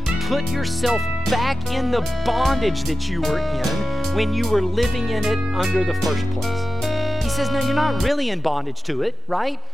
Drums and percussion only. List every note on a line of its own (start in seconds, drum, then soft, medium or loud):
0.06 kick loud
0.06 closed hi-hat medium
0.47 closed hi-hat medium
0.86 closed hi-hat medium
1.26 snare medium
1.26 closed hi-hat medium
1.66 closed hi-hat soft
2.06 closed hi-hat medium
2.45 kick loud
2.45 closed hi-hat medium
2.85 closed hi-hat medium
3.25 closed hi-hat medium
3.64 snare medium
3.64 closed hi-hat medium
4.04 closed hi-hat medium
4.43 closed hi-hat medium
4.83 kick loud
4.83 closed hi-hat medium
5.23 closed hi-hat medium
5.63 closed hi-hat medium
6.02 snare medium
6.02 closed hi-hat medium
6.42 closed hi-hat medium
6.82 closed hi-hat medium
7.21 kick loud
7.21 closed hi-hat medium
7.61 closed hi-hat medium
8.00 kick medium
8.00 closed hi-hat medium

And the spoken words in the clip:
put yourself back in the bondage that you were in when you were living in it under the first place. He says, No, you're not really in bondage to it, right?